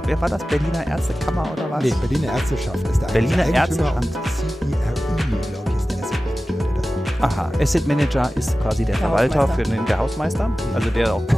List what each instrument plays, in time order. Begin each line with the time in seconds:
Already playing: ambient pad F#4 G#4 B4 E5
0.04 fm bass E2, upright piano E3 D4 E4 G#4 B4, kick, tambourine, shaker
0.15 ambient pad C#5, snare, tambourine
0.23 ambient pad F#5
0.27 fm bass E2, cross-stick, open hi-hat, tambourine, high conga, shaker
0.40 upright piano E3 D4 E4 G#4 B4, tambourine
0.50 kick, snare, clap, tambourine, shaker
0.63 upright piano D3 D4 E4 G#4 C#5, clap, tambourine
0.74 open hi-hat, tambourine, shaker
0.86 fm bass D2, cross-stick, tambourine, high conga
0.98 upright piano D3 D4 F#4 A4 C#5, kick, snare, tambourine, shaker
1.04 snare, shaker
1.10 fm bass A1, snare, tambourine, shaker
1.16 snare, shaker
1.21 upright piano D3 D4 F#4 A4 D5, kick, open hi-hat, tambourine, shaker
1.34 fm bass A1, snare, tambourine
1.45 snare
1.57 upright piano D3 D4 F#4 A4 C#5, snare
1.81 snare
1.91 fm bass F#2, upright piano F#3 E4 G#4 A4 B4, ambient pad F#4, kick, crash, tambourine, impact, shaker
2.04 closed hi-hat, tambourine
2.15 fm bass F#2, ambient pad E5, cross-stick, open hi-hat, tambourine, high conga, shaker
2.27 upright piano F#3 E4 G#4 A4 B4, tambourine
2.33 ambient pad B4
2.38 kick, snare, clap, tambourine, shaker
2.51 upright piano F#3 E4 G#4 A4 C#5, fm electric piano A4, snare
2.61 open hi-hat, tambourine, shaker
2.74 fm bass F#2, fm electric piano A4, cross-stick, snare, tambourine, high conga
2.85 upright piano F#3 E4 G#4 A4 B4, kick, tambourine, shaker
3.08 fm bass F#1, upright piano F#3 E4 G#4 A4 C#5, cross-stick, open hi-hat, tambourine, shaker
3.21 fm bass F#2, snare, tambourine
3.32 kick, snare, clap, tambourine, shaker
3.44 upright piano E3 E4 G#4 A4 B4, tambourine, high conga
3.55 fm bass E2, ambient pad G#4, open hi-hat, tambourine, shaker
3.67 fm electric piano F#4, tambourine
3.79 fm bass E2, upright piano E3 D4 E4 G#4 B4, fm electric piano F#4, kick, tambourine, shaker
3.85 ambient pad F#5
3.91 snare, tambourine
3.98 ambient pad C#5
4.02 fm bass E2, cross-stick, open hi-hat, tambourine, high conga, shaker
4.15 upright piano E3 D4 E4 G#4 B4, tambourine
4.25 kick, snare, clap, tambourine, shaker
4.38 upright piano D3 D4 E4 G#4 C#5, fm electric piano F#4
4.49 open hi-hat, tambourine, shaker
4.61 fm bass D2, cross-stick, tambourine, high conga
4.73 upright piano D3 D4 F#4 A4 C#5, kick, tambourine, shaker
4.85 fm bass A1, snare
4.96 upright piano D3 D4 F#4 A4 D5, kick, open hi-hat, tambourine, shaker
5.08 fm bass A1, snare, tambourine
5.19 kick, snare, clap, tambourine, shaker
5.32 fm bass F#2, upright piano D3 D4 F#4 A4 C#5, tambourine, high conga
5.43 snare, open hi-hat, tambourine, shaker
5.55 closed hi-hat, tambourine
5.66 fm bass F#2, upright piano F#3 E4 G#4 A4 B4, ambient pad F#4, kick, tambourine, shaker
5.79 closed hi-hat, tambourine
5.90 fm bass F#2, cross-stick, open hi-hat, tambourine, high conga, shaker
6.02 upright piano F#3 E4 G#4 A4 B4, tambourine
6.13 kick, snare, clap, tambourine, shaker
6.26 upright piano F#3 E4 G#4 A4 C#5, fm electric piano A4, snare
6.30 ambient pad B4
6.37 ambient pad E5, open hi-hat, tambourine, shaker
6.49 fm bass F#2, fm electric piano A4, cross-stick, snare, tambourine, high conga
6.60 upright piano F#3 E4 G#4 A4 B4, kick, tambourine, shaker
6.83 fm bass F#1, upright piano F#3 E4 G#4 A4 C#5, cross-stick, open hi-hat, tambourine, shaker
6.96 fm bass F#2, snare
7.06 kick, snare, clap, tambourine, shaker
7.20 upright piano E3 E4 G#4 A4 B4, tambourine, high conga
7.30 fm bass E2, ambient pad G#4, open hi-hat, tambourine, shaker
7.43 tambourine
7.54 fm bass E2, upright piano E3 D4 E4 G#4 B4, fm electric piano B4, kick, tambourine, shaker
7.66 snare, tambourine
7.73 ambient pad C#5 F#5
7.77 fm bass E2, cross-stick, open hi-hat, tambourine, high conga, shaker
7.90 upright piano E3 D4 E4 G#4 B4, tambourine
8.00 kick, snare, clap, tambourine, shaker
8.13 upright piano D3 D4 E4 G#4 C#5
8.24 open hi-hat, tambourine, shaker
8.37 fm bass D2, cross-stick, tambourine, high conga
8.48 upright piano D3 D4 F#4 A4 C#5, kick, tambourine, shaker
8.60 fm bass A1, snare
8.71 kick, open hi-hat, tambourine, shaker
8.84 fm bass A1, snare, tambourine
8.94 upright piano D3 D4 F#4 A4 D5, kick, snare, clap, tambourine, shaker
9.07 tambourine, high conga
9.18 snare, open hi-hat, tambourine, shaker
9.30 fm bass A1, closed hi-hat, tambourine
9.41 fm bass F#2, upright piano F#3 E4 G#4 A4 B4, ambient pad F#4, kick, tambourine, shaker
9.54 closed hi-hat, tambourine
9.65 fm bass F#2, cross-stick, open hi-hat, tambourine, high conga, shaker
9.77 upright piano F#3 E4 G#4 A4 B4, tambourine
9.88 kick, snare, clap, tambourine, shaker
9.95 ambient pad E5
10.01 upright piano F#3 E4 G#4 A4 C#5, fm electric piano A4, snare
10.12 ambient pad B4, open hi-hat, tambourine, shaker
10.24 fm bass F#2, fm electric piano A4, cross-stick, snare, tambourine, high conga
10.35 upright piano F#3 E4 G#4 A4 B4, kick, tambourine, shaker
10.58 fm bass F#1, upright piano F#3 E4 G#4 A4 C#5, cross-stick, open hi-hat, tambourine, shaker
10.71 fm bass F#2, snare, tambourine
10.82 kick, snare, clap, tambourine, shaker
10.95 upright piano E3 E4 G#4 A4 B4, tambourine, high conga
11.05 fm bass E2, ambient pad G#4, open hi-hat, tambourine, shaker
11.18 fm electric piano F#4, tambourine
11.25 ambient pad C#5
11.29 fm bass E2, upright piano E3 D4 E4 G#4 B4, fm electric piano F#4, kick, tambourine, shaker